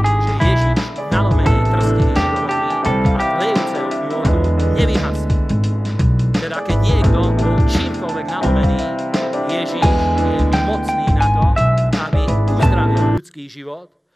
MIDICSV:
0, 0, Header, 1, 5, 480
1, 0, Start_track
1, 0, Tempo, 697674
1, 1002, Time_signature, 4, 2, 24, 8
1, 9065, End_track
2, 0, Start_track
2, 0, Title_t, "Clean electric guitar"
2, 0, Program_c, 0, 27
2, 29, Note_on_c, 0, 68, 83
2, 251, Note_off_c, 0, 68, 0
2, 275, Note_on_c, 0, 64, 82
2, 494, Note_off_c, 0, 64, 0
2, 1007, Note_on_c, 0, 69, 96
2, 1457, Note_off_c, 0, 69, 0
2, 1487, Note_on_c, 0, 67, 93
2, 1701, Note_off_c, 0, 67, 0
2, 1712, Note_on_c, 0, 67, 83
2, 1932, Note_off_c, 0, 67, 0
2, 1965, Note_on_c, 0, 69, 83
2, 2180, Note_off_c, 0, 69, 0
2, 2198, Note_on_c, 0, 67, 69
2, 2892, Note_off_c, 0, 67, 0
2, 6759, Note_on_c, 0, 80, 114
2, 7213, Note_off_c, 0, 80, 0
2, 7247, Note_on_c, 0, 79, 88
2, 7461, Note_off_c, 0, 79, 0
2, 7490, Note_on_c, 0, 79, 73
2, 7702, Note_off_c, 0, 79, 0
2, 7709, Note_on_c, 0, 80, 83
2, 7931, Note_off_c, 0, 80, 0
2, 7956, Note_on_c, 0, 76, 83
2, 8175, Note_off_c, 0, 76, 0
2, 8687, Note_on_c, 0, 81, 97
2, 9065, Note_off_c, 0, 81, 0
2, 9065, End_track
3, 0, Start_track
3, 0, Title_t, "Upright piano"
3, 0, Program_c, 1, 0
3, 0, Control_c, 1, 64, 127
3, 0, Note_on_c, 1, 50, 85
3, 0, Note_on_c, 1, 52, 76
3, 0, Note_on_c, 1, 56, 76
3, 0, Note_on_c, 1, 59, 89
3, 0, Note_on_c, 1, 64, 68
3, 213, Note_off_c, 1, 50, 0
3, 218, Note_off_c, 1, 52, 0
3, 223, Note_off_c, 1, 56, 0
3, 228, Note_off_c, 1, 59, 0
3, 672, Note_on_c, 1, 74, 67
3, 676, Note_on_c, 1, 68, 58
3, 763, Note_off_c, 1, 74, 0
3, 765, Note_off_c, 1, 68, 0
3, 765, Note_on_c, 1, 71, 71
3, 770, Note_off_c, 1, 64, 0
3, 770, Note_on_c, 1, 64, 64
3, 896, Note_off_c, 1, 71, 0
3, 898, Note_off_c, 1, 64, 0
3, 903, Note_on_c, 1, 68, 67
3, 906, Note_on_c, 1, 62, 55
3, 986, Note_on_c, 1, 48, 83
3, 998, Note_on_c, 1, 52, 75
3, 1008, Note_on_c, 1, 57, 84
3, 1011, Control_c, 1, 64, 0
3, 1018, Note_on_c, 1, 59, 90
3, 1116, Control_c, 1, 64, 127
3, 1130, Note_off_c, 1, 68, 0
3, 1132, Note_off_c, 1, 62, 0
3, 1219, Note_off_c, 1, 48, 0
3, 1224, Note_off_c, 1, 52, 0
3, 1229, Note_off_c, 1, 57, 0
3, 1229, Note_on_c, 1, 48, 84
3, 1235, Note_off_c, 1, 59, 0
3, 1240, Note_on_c, 1, 52, 79
3, 1251, Note_on_c, 1, 57, 77
3, 1262, Note_on_c, 1, 62, 90
3, 1721, Note_on_c, 1, 81, 70
3, 1851, Note_off_c, 1, 81, 0
3, 1861, Note_on_c, 1, 80, 66
3, 1935, Note_off_c, 1, 48, 0
3, 1946, Note_off_c, 1, 52, 0
3, 1946, Note_on_c, 1, 48, 86
3, 1954, Note_off_c, 1, 80, 0
3, 1956, Note_on_c, 1, 52, 77
3, 1961, Note_on_c, 1, 79, 76
3, 1966, Note_off_c, 1, 57, 0
3, 1966, Note_on_c, 1, 55, 75
3, 1970, Control_c, 1, 64, 0
3, 1972, Note_off_c, 1, 62, 0
3, 1977, Note_on_c, 1, 60, 90
3, 2082, Control_c, 1, 64, 127
3, 2091, Note_off_c, 1, 79, 0
3, 2103, Note_on_c, 1, 77, 74
3, 2178, Note_off_c, 1, 48, 0
3, 2184, Note_off_c, 1, 52, 0
3, 2189, Note_off_c, 1, 55, 0
3, 2194, Note_off_c, 1, 60, 0
3, 2196, Note_off_c, 1, 77, 0
3, 2207, Note_on_c, 1, 76, 76
3, 2428, Note_off_c, 1, 76, 0
3, 2443, Note_on_c, 1, 72, 69
3, 2444, Note_on_c, 1, 69, 65
3, 2447, Note_on_c, 1, 64, 56
3, 2572, Note_off_c, 1, 72, 0
3, 2575, Note_off_c, 1, 69, 0
3, 2577, Note_off_c, 1, 64, 0
3, 2582, Note_on_c, 1, 67, 72
3, 2582, Note_on_c, 1, 74, 68
3, 2586, Note_on_c, 1, 62, 62
3, 2675, Note_off_c, 1, 74, 0
3, 2684, Note_on_c, 1, 76, 73
3, 2810, Note_off_c, 1, 67, 0
3, 2812, Note_off_c, 1, 62, 0
3, 2827, Note_on_c, 1, 64, 69
3, 2831, Note_on_c, 1, 59, 54
3, 2906, Note_off_c, 1, 76, 0
3, 2909, Note_on_c, 1, 50, 85
3, 2920, Note_on_c, 1, 52, 81
3, 2931, Note_off_c, 1, 59, 0
3, 2931, Note_on_c, 1, 56, 81
3, 2932, Control_c, 1, 64, 0
3, 2941, Note_on_c, 1, 59, 97
3, 3052, Note_off_c, 1, 64, 0
3, 3055, Control_c, 1, 64, 127
3, 3135, Note_off_c, 1, 50, 0
3, 3145, Note_off_c, 1, 52, 0
3, 3146, Note_on_c, 1, 50, 83
3, 3151, Note_off_c, 1, 56, 0
3, 3156, Note_off_c, 1, 59, 0
3, 3156, Note_on_c, 1, 52, 77
3, 3168, Note_on_c, 1, 56, 75
3, 3177, Note_on_c, 1, 59, 92
3, 4052, Note_off_c, 1, 50, 0
3, 4057, Note_off_c, 1, 52, 0
3, 4063, Note_off_c, 1, 56, 0
3, 4068, Note_off_c, 1, 59, 0
3, 4512, Note_on_c, 1, 74, 67
3, 4516, Note_on_c, 1, 68, 59
3, 4603, Note_off_c, 1, 74, 0
3, 4605, Note_off_c, 1, 68, 0
3, 4605, Note_on_c, 1, 71, 73
3, 4609, Note_on_c, 1, 64, 62
3, 4736, Note_off_c, 1, 71, 0
3, 4738, Note_off_c, 1, 64, 0
3, 4740, Note_on_c, 1, 68, 67
3, 4746, Note_on_c, 1, 62, 54
3, 4826, Note_on_c, 1, 48, 85
3, 4837, Note_on_c, 1, 52, 75
3, 4847, Note_on_c, 1, 57, 87
3, 4852, Control_c, 1, 64, 0
3, 4858, Note_on_c, 1, 59, 95
3, 4953, Control_c, 1, 64, 127
3, 4969, Note_off_c, 1, 68, 0
3, 4971, Note_off_c, 1, 62, 0
3, 5058, Note_off_c, 1, 48, 0
3, 5064, Note_off_c, 1, 52, 0
3, 5069, Note_off_c, 1, 57, 0
3, 5070, Note_on_c, 1, 48, 81
3, 5074, Note_off_c, 1, 59, 0
3, 5080, Note_on_c, 1, 52, 77
3, 5091, Note_on_c, 1, 57, 75
3, 5101, Note_on_c, 1, 62, 90
3, 5560, Note_on_c, 1, 81, 70
3, 5690, Note_off_c, 1, 81, 0
3, 5698, Note_on_c, 1, 80, 67
3, 5775, Note_off_c, 1, 48, 0
3, 5784, Note_off_c, 1, 52, 0
3, 5785, Note_on_c, 1, 48, 90
3, 5793, Note_off_c, 1, 80, 0
3, 5795, Note_on_c, 1, 52, 78
3, 5800, Note_on_c, 1, 79, 71
3, 5806, Note_off_c, 1, 57, 0
3, 5806, Note_on_c, 1, 55, 73
3, 5810, Control_c, 1, 64, 0
3, 5812, Note_off_c, 1, 62, 0
3, 5816, Note_on_c, 1, 60, 93
3, 5931, Note_off_c, 1, 79, 0
3, 5936, Control_c, 1, 64, 127
3, 5942, Note_on_c, 1, 77, 70
3, 6018, Note_off_c, 1, 48, 0
3, 6023, Note_off_c, 1, 52, 0
3, 6028, Note_off_c, 1, 55, 0
3, 6034, Note_off_c, 1, 60, 0
3, 6035, Note_off_c, 1, 77, 0
3, 6047, Note_on_c, 1, 76, 72
3, 6268, Note_off_c, 1, 76, 0
3, 6282, Note_on_c, 1, 69, 65
3, 6282, Note_on_c, 1, 72, 70
3, 6287, Note_on_c, 1, 64, 56
3, 6411, Note_off_c, 1, 72, 0
3, 6414, Note_off_c, 1, 69, 0
3, 6417, Note_off_c, 1, 64, 0
3, 6420, Note_on_c, 1, 74, 66
3, 6421, Note_on_c, 1, 67, 67
3, 6424, Note_on_c, 1, 62, 62
3, 6514, Note_off_c, 1, 74, 0
3, 6523, Note_on_c, 1, 76, 72
3, 6649, Note_off_c, 1, 67, 0
3, 6651, Note_off_c, 1, 62, 0
3, 6664, Note_on_c, 1, 64, 68
3, 6668, Note_on_c, 1, 59, 54
3, 6746, Note_off_c, 1, 76, 0
3, 6748, Note_on_c, 1, 50, 83
3, 6758, Note_on_c, 1, 52, 78
3, 6769, Note_on_c, 1, 56, 81
3, 6770, Note_off_c, 1, 59, 0
3, 6771, Control_c, 1, 64, 0
3, 6780, Note_on_c, 1, 59, 100
3, 6891, Note_off_c, 1, 64, 0
3, 6908, Control_c, 1, 64, 127
3, 6975, Note_off_c, 1, 50, 0
3, 6984, Note_off_c, 1, 52, 0
3, 6986, Note_on_c, 1, 50, 90
3, 6990, Note_off_c, 1, 56, 0
3, 6995, Note_off_c, 1, 59, 0
3, 6997, Note_on_c, 1, 52, 80
3, 7007, Note_on_c, 1, 56, 77
3, 7018, Note_on_c, 1, 59, 93
3, 7892, Note_off_c, 1, 50, 0
3, 7897, Note_off_c, 1, 52, 0
3, 7903, Note_off_c, 1, 56, 0
3, 7908, Note_off_c, 1, 59, 0
3, 8351, Note_on_c, 1, 74, 67
3, 8355, Note_on_c, 1, 68, 59
3, 8442, Note_off_c, 1, 74, 0
3, 8444, Note_off_c, 1, 68, 0
3, 8445, Note_on_c, 1, 71, 70
3, 8449, Note_on_c, 1, 64, 65
3, 8576, Note_off_c, 1, 71, 0
3, 8578, Note_off_c, 1, 64, 0
3, 8580, Note_on_c, 1, 68, 68
3, 8584, Note_on_c, 1, 62, 57
3, 8664, Note_on_c, 1, 48, 90
3, 8673, Note_on_c, 1, 52, 79
3, 8684, Note_on_c, 1, 57, 90
3, 8692, Control_c, 1, 64, 0
3, 8696, Note_on_c, 1, 59, 94
3, 8809, Note_off_c, 1, 68, 0
3, 8811, Note_off_c, 1, 62, 0
3, 8825, Control_c, 1, 64, 127
3, 8896, Note_off_c, 1, 48, 0
3, 8902, Note_off_c, 1, 52, 0
3, 8907, Note_on_c, 1, 48, 87
3, 8908, Note_off_c, 1, 57, 0
3, 8913, Note_off_c, 1, 59, 0
3, 8918, Note_on_c, 1, 52, 80
3, 8928, Note_on_c, 1, 57, 80
3, 8939, Note_on_c, 1, 62, 91
3, 9065, Note_off_c, 1, 48, 0
3, 9065, Note_off_c, 1, 52, 0
3, 9065, Note_off_c, 1, 57, 0
3, 9065, Note_off_c, 1, 62, 0
3, 9065, End_track
4, 0, Start_track
4, 0, Title_t, "Upright bass"
4, 0, Program_c, 2, 32
4, 0, Note_on_c, 2, 32, 91
4, 230, Note_off_c, 2, 32, 0
4, 288, Note_on_c, 2, 35, 92
4, 486, Note_off_c, 2, 35, 0
4, 768, Note_on_c, 2, 32, 92
4, 966, Note_off_c, 2, 32, 0
4, 1006, Note_on_c, 2, 33, 108
4, 1406, Note_off_c, 2, 33, 0
4, 1487, Note_on_c, 2, 40, 86
4, 1686, Note_off_c, 2, 40, 0
4, 1967, Note_on_c, 2, 36, 103
4, 2166, Note_off_c, 2, 36, 0
4, 2925, Note_on_c, 2, 40, 113
4, 3242, Note_off_c, 2, 40, 0
4, 3297, Note_on_c, 2, 38, 85
4, 3701, Note_off_c, 2, 38, 0
4, 3785, Note_on_c, 2, 32, 93
4, 4069, Note_off_c, 2, 32, 0
4, 4127, Note_on_c, 2, 35, 93
4, 4326, Note_off_c, 2, 35, 0
4, 4605, Note_on_c, 2, 32, 93
4, 4805, Note_off_c, 2, 32, 0
4, 4846, Note_on_c, 2, 33, 109
4, 5246, Note_off_c, 2, 33, 0
4, 5327, Note_on_c, 2, 40, 85
4, 5526, Note_off_c, 2, 40, 0
4, 5806, Note_on_c, 2, 36, 98
4, 6005, Note_off_c, 2, 36, 0
4, 6766, Note_on_c, 2, 40, 110
4, 7082, Note_off_c, 2, 40, 0
4, 7147, Note_on_c, 2, 38, 83
4, 7547, Note_off_c, 2, 38, 0
4, 7621, Note_on_c, 2, 32, 94
4, 7907, Note_off_c, 2, 32, 0
4, 7966, Note_on_c, 2, 35, 96
4, 8166, Note_off_c, 2, 35, 0
4, 8446, Note_on_c, 2, 32, 94
4, 8645, Note_off_c, 2, 32, 0
4, 8685, Note_on_c, 2, 33, 110
4, 9065, Note_off_c, 2, 33, 0
4, 9065, End_track
5, 0, Start_track
5, 0, Title_t, "Drums"
5, 40, Note_on_c, 9, 42, 89
5, 109, Note_off_c, 9, 42, 0
5, 187, Note_on_c, 9, 42, 56
5, 188, Note_on_c, 9, 38, 30
5, 256, Note_off_c, 9, 42, 0
5, 257, Note_off_c, 9, 38, 0
5, 284, Note_on_c, 9, 36, 94
5, 285, Note_on_c, 9, 42, 84
5, 353, Note_off_c, 9, 36, 0
5, 354, Note_off_c, 9, 42, 0
5, 423, Note_on_c, 9, 42, 61
5, 492, Note_off_c, 9, 42, 0
5, 526, Note_on_c, 9, 42, 100
5, 529, Note_on_c, 9, 38, 125
5, 595, Note_off_c, 9, 42, 0
5, 598, Note_off_c, 9, 38, 0
5, 659, Note_on_c, 9, 42, 52
5, 728, Note_off_c, 9, 42, 0
5, 771, Note_on_c, 9, 42, 76
5, 840, Note_off_c, 9, 42, 0
5, 901, Note_on_c, 9, 36, 94
5, 904, Note_on_c, 9, 42, 46
5, 970, Note_off_c, 9, 36, 0
5, 973, Note_off_c, 9, 42, 0
5, 1003, Note_on_c, 9, 36, 118
5, 1004, Note_on_c, 9, 42, 112
5, 1072, Note_off_c, 9, 36, 0
5, 1073, Note_off_c, 9, 42, 0
5, 1137, Note_on_c, 9, 42, 51
5, 1206, Note_off_c, 9, 42, 0
5, 1243, Note_on_c, 9, 42, 78
5, 1312, Note_off_c, 9, 42, 0
5, 1374, Note_on_c, 9, 36, 94
5, 1389, Note_on_c, 9, 42, 47
5, 1443, Note_off_c, 9, 36, 0
5, 1458, Note_off_c, 9, 42, 0
5, 1483, Note_on_c, 9, 42, 92
5, 1491, Note_on_c, 9, 38, 123
5, 1552, Note_off_c, 9, 42, 0
5, 1559, Note_off_c, 9, 38, 0
5, 1625, Note_on_c, 9, 42, 55
5, 1694, Note_off_c, 9, 42, 0
5, 1726, Note_on_c, 9, 42, 69
5, 1795, Note_off_c, 9, 42, 0
5, 1860, Note_on_c, 9, 42, 57
5, 1929, Note_off_c, 9, 42, 0
5, 1959, Note_on_c, 9, 42, 90
5, 2028, Note_off_c, 9, 42, 0
5, 2099, Note_on_c, 9, 36, 99
5, 2105, Note_on_c, 9, 42, 55
5, 2167, Note_off_c, 9, 36, 0
5, 2174, Note_off_c, 9, 42, 0
5, 2204, Note_on_c, 9, 42, 83
5, 2273, Note_off_c, 9, 42, 0
5, 2342, Note_on_c, 9, 42, 60
5, 2411, Note_off_c, 9, 42, 0
5, 2445, Note_on_c, 9, 42, 103
5, 2448, Note_on_c, 9, 38, 121
5, 2514, Note_off_c, 9, 42, 0
5, 2517, Note_off_c, 9, 38, 0
5, 2579, Note_on_c, 9, 42, 52
5, 2648, Note_off_c, 9, 42, 0
5, 2692, Note_on_c, 9, 42, 74
5, 2760, Note_off_c, 9, 42, 0
5, 2824, Note_on_c, 9, 42, 48
5, 2893, Note_off_c, 9, 42, 0
5, 2923, Note_on_c, 9, 36, 110
5, 2924, Note_on_c, 9, 42, 110
5, 2992, Note_off_c, 9, 36, 0
5, 2992, Note_off_c, 9, 42, 0
5, 3057, Note_on_c, 9, 42, 50
5, 3126, Note_off_c, 9, 42, 0
5, 3162, Note_on_c, 9, 42, 74
5, 3231, Note_off_c, 9, 42, 0
5, 3294, Note_on_c, 9, 36, 97
5, 3309, Note_on_c, 9, 42, 46
5, 3363, Note_off_c, 9, 36, 0
5, 3377, Note_off_c, 9, 42, 0
5, 3402, Note_on_c, 9, 42, 89
5, 3409, Note_on_c, 9, 38, 119
5, 3471, Note_off_c, 9, 42, 0
5, 3478, Note_off_c, 9, 38, 0
5, 3544, Note_on_c, 9, 42, 52
5, 3613, Note_off_c, 9, 42, 0
5, 3645, Note_on_c, 9, 36, 102
5, 3646, Note_on_c, 9, 42, 72
5, 3714, Note_off_c, 9, 36, 0
5, 3714, Note_off_c, 9, 42, 0
5, 3780, Note_on_c, 9, 42, 60
5, 3848, Note_off_c, 9, 42, 0
5, 3878, Note_on_c, 9, 42, 86
5, 3947, Note_off_c, 9, 42, 0
5, 4026, Note_on_c, 9, 42, 55
5, 4027, Note_on_c, 9, 38, 30
5, 4094, Note_off_c, 9, 42, 0
5, 4096, Note_off_c, 9, 38, 0
5, 4124, Note_on_c, 9, 36, 90
5, 4124, Note_on_c, 9, 42, 81
5, 4192, Note_off_c, 9, 36, 0
5, 4192, Note_off_c, 9, 42, 0
5, 4261, Note_on_c, 9, 42, 62
5, 4330, Note_off_c, 9, 42, 0
5, 4365, Note_on_c, 9, 42, 100
5, 4368, Note_on_c, 9, 38, 121
5, 4434, Note_off_c, 9, 42, 0
5, 4436, Note_off_c, 9, 38, 0
5, 4498, Note_on_c, 9, 42, 51
5, 4567, Note_off_c, 9, 42, 0
5, 4610, Note_on_c, 9, 42, 74
5, 4678, Note_off_c, 9, 42, 0
5, 4740, Note_on_c, 9, 36, 91
5, 4744, Note_on_c, 9, 42, 48
5, 4809, Note_off_c, 9, 36, 0
5, 4813, Note_off_c, 9, 42, 0
5, 4843, Note_on_c, 9, 36, 118
5, 4844, Note_on_c, 9, 42, 111
5, 4912, Note_off_c, 9, 36, 0
5, 4913, Note_off_c, 9, 42, 0
5, 4976, Note_on_c, 9, 42, 51
5, 5045, Note_off_c, 9, 42, 0
5, 5082, Note_on_c, 9, 42, 76
5, 5151, Note_off_c, 9, 42, 0
5, 5214, Note_on_c, 9, 36, 97
5, 5228, Note_on_c, 9, 42, 47
5, 5283, Note_off_c, 9, 36, 0
5, 5297, Note_off_c, 9, 42, 0
5, 5323, Note_on_c, 9, 42, 96
5, 5330, Note_on_c, 9, 38, 115
5, 5391, Note_off_c, 9, 42, 0
5, 5399, Note_off_c, 9, 38, 0
5, 5464, Note_on_c, 9, 42, 52
5, 5533, Note_off_c, 9, 42, 0
5, 5565, Note_on_c, 9, 42, 69
5, 5634, Note_off_c, 9, 42, 0
5, 5700, Note_on_c, 9, 42, 58
5, 5769, Note_off_c, 9, 42, 0
5, 5799, Note_on_c, 9, 42, 89
5, 5868, Note_off_c, 9, 42, 0
5, 5939, Note_on_c, 9, 36, 98
5, 5946, Note_on_c, 9, 42, 55
5, 6008, Note_off_c, 9, 36, 0
5, 6015, Note_off_c, 9, 42, 0
5, 6045, Note_on_c, 9, 42, 84
5, 6114, Note_off_c, 9, 42, 0
5, 6182, Note_on_c, 9, 42, 59
5, 6251, Note_off_c, 9, 42, 0
5, 6286, Note_on_c, 9, 42, 104
5, 6289, Note_on_c, 9, 38, 121
5, 6355, Note_off_c, 9, 42, 0
5, 6358, Note_off_c, 9, 38, 0
5, 6419, Note_on_c, 9, 42, 51
5, 6488, Note_off_c, 9, 42, 0
5, 6530, Note_on_c, 9, 42, 74
5, 6599, Note_off_c, 9, 42, 0
5, 6664, Note_on_c, 9, 42, 47
5, 6732, Note_off_c, 9, 42, 0
5, 6761, Note_on_c, 9, 49, 96
5, 6763, Note_on_c, 9, 36, 114
5, 6764, Note_on_c, 9, 42, 113
5, 6830, Note_off_c, 9, 49, 0
5, 6832, Note_off_c, 9, 36, 0
5, 6833, Note_off_c, 9, 42, 0
5, 7003, Note_on_c, 9, 42, 77
5, 7071, Note_off_c, 9, 42, 0
5, 7148, Note_on_c, 9, 42, 47
5, 7217, Note_off_c, 9, 42, 0
5, 7242, Note_on_c, 9, 42, 97
5, 7250, Note_on_c, 9, 38, 123
5, 7311, Note_off_c, 9, 42, 0
5, 7318, Note_off_c, 9, 38, 0
5, 7384, Note_on_c, 9, 42, 37
5, 7453, Note_off_c, 9, 42, 0
5, 7485, Note_on_c, 9, 42, 72
5, 7554, Note_off_c, 9, 42, 0
5, 7618, Note_on_c, 9, 36, 98
5, 7620, Note_on_c, 9, 42, 59
5, 7687, Note_off_c, 9, 36, 0
5, 7689, Note_off_c, 9, 42, 0
5, 7720, Note_on_c, 9, 42, 91
5, 7789, Note_off_c, 9, 42, 0
5, 7859, Note_on_c, 9, 36, 102
5, 7928, Note_off_c, 9, 36, 0
5, 7965, Note_on_c, 9, 42, 82
5, 8034, Note_off_c, 9, 42, 0
5, 8102, Note_on_c, 9, 42, 62
5, 8171, Note_off_c, 9, 42, 0
5, 8206, Note_on_c, 9, 42, 102
5, 8208, Note_on_c, 9, 38, 123
5, 8274, Note_off_c, 9, 42, 0
5, 8277, Note_off_c, 9, 38, 0
5, 8344, Note_on_c, 9, 36, 97
5, 8413, Note_off_c, 9, 36, 0
5, 8451, Note_on_c, 9, 42, 77
5, 8520, Note_off_c, 9, 42, 0
5, 8584, Note_on_c, 9, 42, 50
5, 8653, Note_off_c, 9, 42, 0
5, 8683, Note_on_c, 9, 36, 117
5, 8683, Note_on_c, 9, 42, 107
5, 8752, Note_off_c, 9, 36, 0
5, 8752, Note_off_c, 9, 42, 0
5, 8922, Note_on_c, 9, 42, 78
5, 8991, Note_off_c, 9, 42, 0
5, 9065, End_track
0, 0, End_of_file